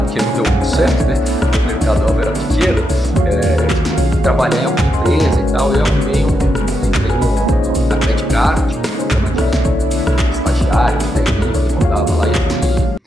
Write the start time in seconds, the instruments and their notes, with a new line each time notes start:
Already playing: analog synth pad C#3 G#3 A#3 C#4 D#4, tine electric piano A#3 F4 G#4 C5 C#5 D#5
0.08 shaker
0.19 tine electric piano F4 C#5 G#5, cross-stick, snare, open hi-hat, high bongo, low bongo, shaker
0.34 synth stab C#4 D#4 G#4 C5, shaker
0.46 log drum bass A#1, tine electric piano G#4 F5 F#5, kick, clap, mid tom, high bongo, low conga, shaker
0.61 synth stab C#4 D#4 G#4 C5, tine electric piano C5 G#5, shaker
0.69 log drum bass B1, analog synth pad D3 A3 B3 D4 E4, tine electric piano B3 A4 C#5, cross-stick
0.73 tine electric piano D5 E5, open hi-hat, shaker
0.88 log drum bass B1, snare, low bongo, shaker
1.00 log drum bass B1, synth stab D4 E4 A4 C#5, kick, low conga, shaker
1.15 shaker
1.26 open hi-hat, shaker
1.42 log drum bass B1, synth stab D4 E4 A4 C#5, cross-stick, shaker
1.53 kick, clap, high bongo, shaker
1.69 shaker
1.81 log drum bass B1, synth stab D4 E4 A4 C#5, open hi-hat, shaker
1.96 kick, high bongo, shaker
2.08 log drum bass A1, synth stab D4 E4 A4 C#5, kick, low conga, shaker
2.23 cross-stick, shaker
2.35 open hi-hat, high bongo, low bongo, shaker
2.50 log drum bass A1, synth stab D4 E4 A4 C#5, shaker
2.62 log drum bass B1, kick, clap, mid tom, high bongo, low conga, shaker
2.77 cross-stick, shaker
2.89 log drum bass B1, synth stab D4 E4 A4 C#5, open hi-hat, shaker
3.04 low bongo, shaker
3.13 log drum bass D#2, tine electric piano D#3 A#3 F#4, analog synth pad D#3 F#3 G#3 C#4 F5, synth stab F4 F#4 G#4 C#5, kick, low conga, shaker
3.17 tine electric piano G#4 C#5 F5
3.31 shaker
3.43 log drum bass D#2, open hi-hat, low bongo, shaker
3.58 synth stab F4 F#4 G#4 C#5, cross-stick, shaker
3.70 kick, clap, high bongo, shaker
3.85 snare, shaker
3.97 log drum bass B1, synth stab F4 F#4 G#4 C#5, open hi-hat, shaker
4.12 kick, high bongo, shaker
4.24 synth stab F4 F#4 G#4 C#5, kick, low conga, shaker
4.39 low bongo, shaker
4.52 cross-stick, snare, open hi-hat, high bongo, low bongo, shaker
4.66 synth stab F4 F#4 G#4 C#5, tine electric piano A#4 F#5, shaker
4.78 log drum bass C#2, tine electric piano C5 G#5, kick, clap, mid tom, high bongo, low conga, shaker
4.93 tine electric piano D#5 C6, shaker
5.05 log drum bass D#2, synth stab F4 F#4 G#4 C#5, tine electric piano C#5 A#5, cross-stick, open hi-hat, shaker
5.20 log drum bass D#2, tine electric piano C5 G#5, snare, low bongo, shaker
5.29 log drum bass G#1, analog synth pad C#3 B3 C#4 F#4, tine electric piano G#3 F#4 A#4, synth stab C#4 F#4 A#4 B4, kick, shaker
5.33 tine electric piano B4 C#5, low conga
5.48 shaker
5.59 open hi-hat, shaker
5.74 log drum bass G#1, synth stab C#4 F#4 A#4 B4, cross-stick, shaker
5.86 kick, clap, high bongo, shaker
6.01 shaker
6.13 log drum bass G#1, synth stab C#4 F#4 A#4 B4, open hi-hat, shaker
6.28 kick, high bongo, shaker
6.40 log drum bass F#1, synth stab C#4 F#4 A#4 B4, kick, low conga, shaker
6.55 cross-stick, shaker
6.68 open hi-hat, high bongo, low bongo, shaker
6.82 log drum bass F#1, synth stab C#4 F#4 A#4 B4, shaker
6.94 log drum bass G#1, kick, clap, mid tom, high bongo, low conga, shaker
7.09 tine electric piano B4 G#5, cross-stick, shaker
7.21 log drum bass G#1, synth stab C#4 F#4 A#4 B4, tine electric piano D#5 B5, open hi-hat, shaker
7.37 tine electric piano B4 G#5, low bongo, shaker
7.45 log drum bass A#1, tine electric piano A#3 F4 G#4, analog synth pad A#3 D#4, synth stab C#4 D#4 G#4 C5, kick, shaker
7.49 tine electric piano C5 C#5 D#5, low conga
7.64 shaker
7.75 log drum bass A#1, open hi-hat, shaker
7.90 synth stab C#4 D#4 G#4 C5, cross-stick, shaker
8.02 kick, clap, high bongo, shaker
8.18 shaker
8.29 log drum bass G#1, synth stab C#4 D#4 G#4 C5, open hi-hat, shaker
8.45 kick, high bongo, shaker
8.56 synth stab C#4 D#4 G#4 C5, kick, low conga, shaker
8.73 shaker
8.84 cross-stick, snare, open hi-hat, high bongo, low bongo, shaker
8.98 synth stab C#4 D#4 G#4 C5, shaker
9.11 log drum bass A#1, kick, clap, mid tom, high bongo, low conga, shaker
9.26 shaker
9.34 log drum bass B1, analog synth pad D3 A3 B3 D4 E4, tine electric piano B3 A4 C#5, synth stab D4 E4 A4, cross-stick
9.38 synth stab C#5, tine electric piano D5 E5, open hi-hat, shaker
9.53 log drum bass B1, snare, low bongo, shaker
9.65 log drum bass B1, synth stab D4 E4 A4 C#5, kick, low conga, shaker
9.80 shaker
9.91 open hi-hat, shaker
10.07 log drum bass B1, synth stab D4 E4 A4 C#5, cross-stick, shaker
10.18 kick, clap, high bongo, shaker
10.34 shaker
10.46 log drum bass B1, synth stab D4 E4 A4 C#5, open hi-hat, shaker
10.61 kick, high bongo, shaker
10.73 log drum bass A1, synth stab D4 E4 A4 C#5, kick, low conga, shaker
10.88 cross-stick, shaker
11.00 open hi-hat, high bongo, low bongo, shaker
11.15 log drum bass A1, synth stab D4 E4 A4 C#5, shaker
11.27 log drum bass B1, kick, clap, mid tom, high bongo, low conga, shaker
11.42 cross-stick, shaker
11.54 log drum bass B1, synth stab D4 E4 A4 C#5, open hi-hat, shaker
11.69 low bongo, shaker
11.78 log drum bass D#2, tine electric piano D#3 A#3 F#4, analog synth pad D#3 F#3 G#3 F5, synth stab F4 F#4 G#4 C#5, kick, shaker
11.82 tine electric piano G#4 C#5 F5, low conga
11.96 shaker
12.07 log drum bass D#2, open hi-hat, low bongo, shaker
12.23 synth stab F4 F#4 G#4 C#5, cross-stick, shaker
12.34 kick, clap, high bongo, shaker
12.50 snare, shaker
12.62 log drum bass B1, synth stab F4 F#4 G#4 C#5, open hi-hat, shaker
12.77 kick, high bongo, shaker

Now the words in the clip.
porque não deu muito certo, né? O mercado alvo era pequeno, é, uhum. tem que trabalhar em alguma empresa e tal. Eu arrumei um, entrei no, no na Credit Card, tinha um programa de, de estagiário, de trainee que rodava lá, e eu fui,